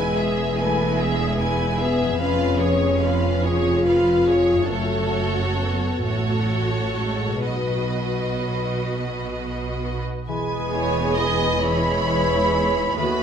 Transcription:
Already playing: E1 E2 G#3 B3 E4 B4 G#5
0.16 G#4 E5
0.58 A3 E4 B4 G#5
0.98 G#3 G#4 E5
1.39 E4 B4 G#5
1.79 B3 G#4 E5
2.01 F2
2.05 C#4
2.10 G#4
2.15 B4
2.20 F1 F2 C#4 F4 B4 F5
2.60 G#4 C#5
3.02 F4 B4 F5
3.43 F4 G#4 C#5
3.84 F4 B4 F5
4.27 G#4 C#5
4.53 F#2
4.58 C#4
4.62 F#4
4.66 A3 F#4 A4
4.71 F#1 F#2 C#5
5.59 B3
6.02 A1 A2 A3 F#4 A4 C#5
6.96 G#3
7.27 B2
7.31 D#4
7.36 F#4
7.41 B2 F#4 B4
7.46 B1 F#3 D#5
10.27 E1 E2 E3 G#3 B3 E4 G#4 G#5 B5
10.72 G#3 E4 C#5 B5
11.17 G#3 E4 B4 D#5 B5
11.61 G#3 E4 C#5 E5 B5
12.07 G#3 E4 B4 B5
12.52 G#3 E4 G#4 B5
12.97 D#2 D#3 A3 B3 F#4 B4 B5

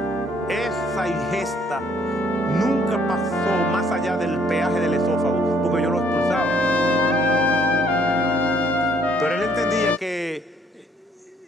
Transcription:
Already playing: C2 G3 A#3 D4 G4
0.27 D2 A3 D4 F4
1.41 A#4
1.79 E2 G3 A3 C#4 A4
2.93 G4
3.31 F2 F3 A3 D4 F4
4.07 F3 A3 D4 F4
5.58 A#3
5.96 D5
6.33 A1 F3 C4 D#4 C5
7.12 G5
7.88 F3 C4 D#4 F5
9.03 D#5
9.41 A#1 F3 A#3 D4 D5

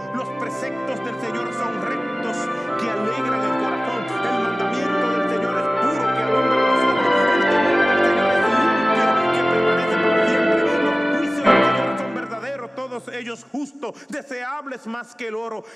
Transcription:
Already playing: C2 C3 G3 C4 G4 C5 G5 C6
0.04 C4 C5
0.27 D4 D5
0.51 G3 E4 G4 C5 E5 C6
0.88 F4 F5
1.00 G4 G5
1.07 D3
1.11 B3
1.15 F4
1.20 B4
1.24 D2 D3 F3 B3 F4 B4 F5 D6
1.60 E4 E5
1.72 D4 D5
1.96 F3 D4 F4 B4 F5 D6
2.44 D4 D5
2.51 C3
2.55 E4
2.60 G4
2.64 C2 C3 E4 C5 E5 E6
2.68 C2 G3 C4 G4 C5
3.03 A4 A5
3.15 G4 G5
3.38 E4 A4 A5
3.62 G4 G5
3.85 F4 F5
3.92 B2
3.96 F4
4.01 G4
4.05 F4 D5
4.09 B1 B2 G3 G4 G5 F6
4.57 G4 G5
4.80 G3 D4 D5 F6
5.34 C3
5.39 E4
5.43 G4
5.48 C3 C5 E6
5.52 C2 G3 E4
5.76 A4 A5
6.01 G4 G5
6.26 G3 A4 C5 C6 E6
6.51 G4
6.63 F6
6.75 F4
6.81 G2
6.85 D4
6.90 G4
6.94 G1 G2 D5 G6
6.98 G1 G3 D4 B4 B5
7.46 A4 A5
7.69 G3 G4 D5 G5 G6
7.93 F4 F5
8.17 G4 G5
8.24 A2
8.29 C4
8.33 E4
8.38 A1 A4 C5 A5
8.42 A1 A2 E3 A3 C4 E4 A4 A5 E6
8.89 G4 G5
8.97 F2
9.02 C4
9.06 F4
9.11 A4 F5
9.15 F1 F2 F3 A3 F4 A4 C5 F5 F6
9.64 F4 F5
9.72 G2
9.77 B3
9.81 F4
9.86 E4 A4 E5
9.90 G1 G2 A3 B4 E5 F6
10.65 A3 D4 B4 D5 F6
11.40 C3 C4
11.45 C2 C3 E3 G3 C4 E4 C5 E5 E6
11.52 E5

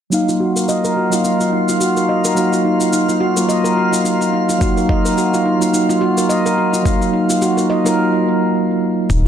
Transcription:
0.10 F#3 A#3 D#4 F4 F5, cabasa
0.14 F5
0.29 F4, cabasa
0.40 F#4
0.56 A#4, cabasa
0.69 D#5, cabasa
0.85 A#4, cabasa
0.96 F#4
1.10 F#3 A#3 D#4 F4, cabasa
1.14 F5
1.24 D#4, cabasa
1.40 F4, cabasa
1.53 D#4
1.69 F4, cabasa
1.81 F#4, cabasa
1.97 A#4, cabasa
2.09 D#5
2.25 A#4, cabasa
2.35 F#3 A#3 D#4 F#4 F5, cabasa
2.52 F4, cabasa
2.65 D#4
2.81 F4, cabasa
2.93 D#4, cabasa
3.09 F4, cabasa
3.20 F#4
3.36 F#3 A#3 D#4 F4 A#4, cabasa
3.49 D#5, cabasa
3.64 A#4, cabasa
3.77 F#4
3.93 F4, cabasa
4.05 D#4, cabasa
4.21 F4, cabasa
4.33 D#4
4.49 F4, cabasa
4.59 F#3 A#3 D#4 F#4, kick, cabasa
4.63 F5
4.77 A#4, cabasa
4.89 D#5, kick
5.05 A#4, cabasa
5.18 F#4, cabasa
5.34 F4, cabasa
5.46 D#4
5.59 F#3 A#3 D#4 F4, cabasa
5.63 F5
5.73 D#4, cabasa
5.89 F4, cabasa
6.01 F#4
6.18 A#4, cabasa
6.29 D#5, cabasa
6.46 A#4, cabasa
6.58 F#4
6.73 F4, cabasa
6.83 F#3 A#3 D#4, kick, cabasa
6.87 F5
7.01 F4, cabasa
7.13 D#4
7.30 F4, cabasa
7.42 F#4, cabasa
7.57 A#4, cabasa
7.70 D#5
7.84 F#3 A#3 D#4 F4 A#4, cabasa
9.09 D#1 D#4 D#5, kick, cabasa

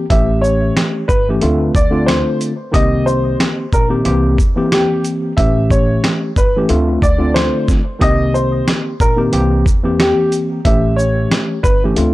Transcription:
0.10 A1 E3 A3 C#4 G4 E5, kick, closed hi-hat
0.41 C#5, shaker
0.77 cross-stick, snare, closed hi-hat
1.08 G1 B4, kick, shaker
1.29 E3 A3 C#4 G4
1.41 D2 D3 A3 C4 F4, closed hi-hat
1.75 D2 D5, kick, shaker
1.91 D3 A3 C4 F4
2.06 C5, cross-stick, snare, closed hi-hat
2.41 closed hi-hat, shaker
2.72 C2 D#3 A#3 C4 G4 D#5, kick, closed hi-hat
3.06 C5, shaker
3.40 cross-stick, snare, closed hi-hat
3.73 A#1 A#4, kick, shaker
3.89 D#3 A#3 C4 G4
4.04 C2 E3 A#3 C4 G4, closed hi-hat
4.38 E2, kick, shaker
4.56 E3 A#3 C4 G4
4.72 G4, cross-stick, snare, closed hi-hat
5.04 closed hi-hat, shaker
5.37 A1 E3 A3 C#4 G4 E5, kick, closed hi-hat
5.70 C#5, kick, shaker
6.04 cross-stick, snare, closed hi-hat
6.36 G1 B4, kick, shaker
6.56 E3 A3 C#4 G4
6.69 D2 D3 A3 C4 F4, closed hi-hat
7.02 D2 D5, kick, shaker
7.18 D3 A3 C4 F4
7.34 C5, cross-stick, snare, closed hi-hat
7.68 kick, snare, shaker
7.99 C2 D#3 A#3 C4 G4 D#5, kick, closed hi-hat
8.34 C5, shaker
8.68 cross-stick, snare, closed hi-hat
9.00 A#1 A#4, kick, shaker
9.16 D#3 A#3 C4 G4
9.32 C2 E3 A#3 C4 G4, closed hi-hat
9.66 E2, kick, shaker
9.83 E3 A#3 C4 G4
10.00 G4, cross-stick, snare, closed hi-hat
10.32 closed hi-hat, shaker
10.65 A1 E3 A3 C#4 G4 E5, kick, closed hi-hat
10.96 C#5, shaker
11.31 cross-stick, snare, closed hi-hat
11.63 G1 B4, kick, shaker
11.84 E3 A3 C#4 G4
11.96 D2 D3 A3 C4 F4, closed hi-hat

